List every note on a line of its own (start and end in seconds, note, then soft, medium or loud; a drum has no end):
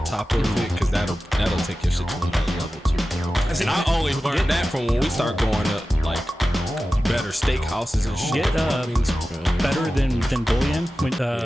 0.06 0.10 F2 loud
0.06 open hi-hat loud
0.06 shaker medium
0.19 closed hi-hat medium
0.19 high woodblock medium
0.19 shaker soft
0.31 0.58 F2 medium
0.31 kick loud
0.31 snare loud
0.31 clap loud
0.31 closed hi-hat medium
0.31 shaker medium
0.31 shaker soft
0.44 snare medium
0.44 closed hi-hat soft
0.44 shaker soft
0.57 0.64 D#3 loud
0.57 snare medium
0.57 open hi-hat loud
0.57 shaker medium
0.70 0.77 F2 loud
0.70 snare medium
0.70 closed hi-hat medium
0.70 shaker soft
0.82 0.89 G#2 medium
0.82 kick loud
0.82 closed hi-hat medium
0.82 high woodblock medium
0.82 shaker medium
0.82 shaker soft
0.95 1.09 F2 medium
0.95 snare medium
0.95 closed hi-hat soft
0.95 shaker soft
1.07 1.12 F3 medium
1.07 open hi-hat loud
1.07 shaker medium
1.20 closed hi-hat medium
1.20 shaker soft
1.33 1.60 D#2 loud
1.33 kick loud
1.33 snare loud
1.33 clap loud
1.33 closed hi-hat medium
1.33 shaker medium
1.33 shaker soft
1.46 snare medium
1.46 closed hi-hat soft
1.46 shaker soft
1.58 1.63 F2 loud
1.58 snare medium
1.58 open hi-hat loud
1.58 shaker medium
1.71 snare medium
1.71 closed hi-hat medium
1.71 shaker soft
1.84 2.11 F2 medium
1.84 kick loud
1.84 closed hi-hat medium
1.84 shaker medium
1.84 shaker soft
1.97 snare soft
1.97 closed hi-hat soft
1.97 shaker soft
2.09 2.16 D#3 loud
2.09 clap medium
2.09 open hi-hat loud
2.09 shaker medium
2.22 2.29 F2 loud
2.22 closed hi-hat medium
2.22 high woodblock medium
2.22 shaker soft
2.35 2.42 G#2 medium
2.35 kick loud
2.35 snare loud
2.35 clap loud
2.35 closed hi-hat medium
2.35 open hi-hat medium
2.35 shaker soft
2.48 2.61 F2 medium
2.48 snare medium
2.48 closed hi-hat soft
2.48 shaker soft
2.60 2.64 F3 medium
2.60 open hi-hat loud
2.60 shaker medium
2.73 snare medium
2.73 closed hi-hat medium
2.73 shaker soft
2.85 2.96 D#2 loud
2.85 kick loud
2.85 closed hi-hat medium
2.85 high woodblock medium
2.85 shaker medium
2.85 shaker soft
2.98 snare medium
2.98 closed hi-hat soft
2.98 shaker soft
3.11 3.38 F2 medium
3.11 snare loud
3.11 open hi-hat loud
3.11 shaker medium
3.24 closed hi-hat medium
3.24 shaker soft
3.36 3.51 G#2 loud
3.36 kick loud
3.36 snare loud
3.36 clap loud
3.36 closed hi-hat medium
3.36 shaker medium
3.36 shaker soft
3.49 3.59 F2 medium
3.49 closed hi-hat soft
3.49 shaker soft
3.62 3.72 G#2 medium
3.62 snare soft
3.62 open hi-hat loud
3.62 shaker medium
3.75 3.81 F3 loud
3.75 closed hi-hat soft
3.75 shaker soft
3.87 3.94 G#2 medium
3.87 kick loud
3.87 closed hi-hat medium
3.87 shaker medium
3.87 shaker soft
4.00 4.14 F2 medium
4.00 snare medium
4.00 closed hi-hat soft
4.00 shaker soft
4.12 4.17 F3 medium
4.12 open hi-hat loud
4.12 shaker medium
4.26 closed hi-hat medium
4.26 high woodblock medium
4.26 shaker soft
4.38 4.65 D#2 loud
4.38 kick loud
4.38 snare loud
4.38 clap loud
4.38 closed hi-hat medium
4.38 shaker medium
4.38 shaker soft
4.51 snare medium
4.51 closed hi-hat soft
4.51 shaker soft
4.63 4.68 F2 loud
4.63 snare medium
4.63 open hi-hat medium
4.63 shaker medium
4.76 snare medium
4.76 closed hi-hat medium
4.76 shaker soft
4.89 5.16 F2 medium
4.89 kick loud
4.89 closed hi-hat medium
4.89 high woodblock medium
4.89 shaker medium
4.89 shaker soft
5.02 snare medium
5.02 closed hi-hat soft
5.02 shaker soft
5.14 5.29 D#3 loud
5.14 open hi-hat loud
5.14 shaker medium
5.27 5.37 F2 medium
5.27 closed hi-hat medium
5.27 shaker soft
5.40 5.47 G#2 medium
5.40 kick loud
5.40 snare loud
5.40 clap loud
5.40 closed hi-hat medium
5.40 shaker medium
5.40 shaker soft
5.53 5.66 F2 medium
5.53 snare medium
5.53 closed hi-hat soft
5.53 shaker soft
5.65 5.69 F3 medium
5.65 snare medium
5.65 open hi-hat loud
5.65 shaker medium
5.78 snare medium
5.78 closed hi-hat medium
5.78 shaker soft
5.90 6.17 D#2 loud
5.90 kick loud
5.90 closed hi-hat medium
5.90 shaker medium
5.90 shaker soft
6.04 snare soft
6.04 closed hi-hat soft
6.04 shaker soft
6.16 6.20 F2 loud
6.16 clap medium
6.16 open hi-hat loud
6.16 shaker medium
6.29 closed hi-hat medium
6.29 high woodblock medium
6.29 shaker soft
6.41 6.68 F2 medium
6.41 kick loud
6.41 snare loud
6.41 clap loud
6.41 closed hi-hat medium
6.41 open hi-hat medium
6.41 shaker soft
6.54 snare medium
6.54 closed hi-hat soft
6.54 shaker soft
6.67 6.81 D#3 loud
6.67 open hi-hat medium
6.67 shaker medium
6.80 6.90 F2 medium
6.80 snare medium
6.80 closed hi-hat medium
6.80 shaker soft
6.92 6.99 G#2 medium
6.92 kick loud
6.92 closed hi-hat medium
6.92 high woodblock medium
6.92 shaker medium
6.92 shaker soft
7.05 7.19 F2 medium
7.05 snare medium
7.05 closed hi-hat soft
7.05 shaker soft
7.17 7.22 F3 medium
7.17 open hi-hat loud
7.17 shaker medium
7.31 closed hi-hat medium
7.31 shaker soft
7.43 7.70 D#2 loud
7.43 kick loud
7.43 snare loud
7.43 clap loud
7.43 closed hi-hat medium
7.43 shaker medium
7.43 shaker soft
7.56 closed hi-hat soft
7.56 shaker soft
7.68 7.73 F2 loud
7.68 snare soft
7.68 open hi-hat medium
7.68 shaker medium
7.82 closed hi-hat medium
7.82 shaker soft
7.94 8.21 F2 medium
7.94 kick loud
7.94 closed hi-hat medium
7.94 shaker medium
7.94 shaker soft
8.07 snare medium
8.07 closed hi-hat soft
8.07 shaker soft
8.19 8.34 D#3 loud
8.19 open hi-hat loud
8.19 shaker medium
8.32 8.43 F2 medium
8.32 closed hi-hat medium
8.32 high woodblock medium
8.32 shaker soft
8.45 8.52 G#2 medium
8.45 kick loud
8.45 snare loud
8.45 clap loud
8.45 closed hi-hat medium
8.45 shaker medium
8.45 shaker soft
8.58 8.71 F2 medium
8.58 snare medium
8.58 closed hi-hat soft
8.58 shaker soft
8.70 8.74 F3 medium
8.70 snare medium
8.70 open hi-hat medium
8.70 shaker medium
8.83 snare medium
8.83 closed hi-hat medium
8.83 shaker soft
8.95 9.22 D#2 loud
8.95 kick loud
8.95 closed hi-hat medium
8.95 high woodblock medium
8.95 shaker medium
8.95 shaker soft
9.09 snare medium
9.09 closed hi-hat soft
9.09 shaker soft
9.21 9.25 F2 loud
9.21 open hi-hat loud
9.21 shaker medium
9.34 closed hi-hat medium
9.34 shaker soft
9.46 9.73 F2 medium
9.46 kick loud
9.46 snare loud
9.46 clap loud
9.46 closed hi-hat medium
9.46 shaker medium
9.46 shaker soft
9.60 snare medium
9.60 closed hi-hat soft
9.60 shaker soft
9.72 9.86 D#3 loud
9.72 snare medium
9.72 open hi-hat medium
9.72 shaker medium
9.85 9.95 F2 medium
9.85 snare medium
9.85 closed hi-hat medium
9.85 shaker soft
9.97 10.04 G#2 medium
9.97 kick loud
9.97 closed hi-hat medium
9.97 shaker medium
9.97 shaker soft
10.10 10.24 F2 medium
10.10 snare soft
10.10 closed hi-hat soft
10.10 shaker soft
10.23 10.27 F3 medium
10.23 kick medium
10.23 clap medium
10.23 open hi-hat loud
10.23 shaker medium
10.36 closed hi-hat medium
10.36 high woodblock medium
10.36 shaker soft
10.48 10.75 D#2 loud
10.48 kick loud
10.48 snare loud
10.48 clap loud
10.48 closed hi-hat medium
10.48 open hi-hat medium
10.48 shaker soft
10.61 snare medium
10.61 closed hi-hat soft
10.61 shaker soft
10.73 10.78 F2 loud
10.73 open hi-hat medium
10.73 shaker medium
10.87 closed hi-hat medium
10.87 shaker soft
10.99 11.06 F2 medium
10.99 closed hi-hat medium
10.99 high woodblock medium
10.99 shaker medium
10.99 shaker soft
11.12 snare medium
11.12 closed hi-hat soft
11.12 shaker soft